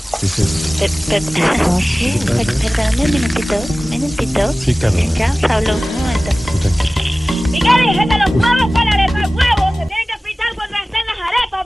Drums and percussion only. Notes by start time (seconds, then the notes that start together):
5.66 kick, cross-stick, crash
5.82 cross-stick, closed hi-hat
5.99 closed hi-hat
6.15 kick, cross-stick
6.31 kick, closed hi-hat
6.47 cross-stick, closed hi-hat
6.63 closed hi-hat
6.80 kick, cross-stick
6.96 kick, cross-stick, closed hi-hat
7.13 closed hi-hat
7.28 cross-stick, closed hi-hat
7.45 kick
7.61 kick, cross-stick, closed hi-hat
7.78 closed hi-hat
7.94 closed hi-hat
8.11 kick, cross-stick
8.26 kick, cross-stick, closed hi-hat
8.43 cross-stick
8.59 closed hi-hat
8.75 kick, cross-stick, closed hi-hat
8.91 kick, closed hi-hat
9.08 cross-stick
9.24 closed hi-hat
9.41 kick, cross-stick, closed hi-hat
9.57 kick, cross-stick, closed hi-hat
9.74 closed hi-hat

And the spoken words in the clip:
qué es eso? Per, per, per- perdóname un minutito, un minutito. Sí, claro. Ya os hablo, un momento. Sí, tranquilo. ¿Y qué dije? Que los huevos para la arepa, huevos se tienen que fritar cuando estén las arepas,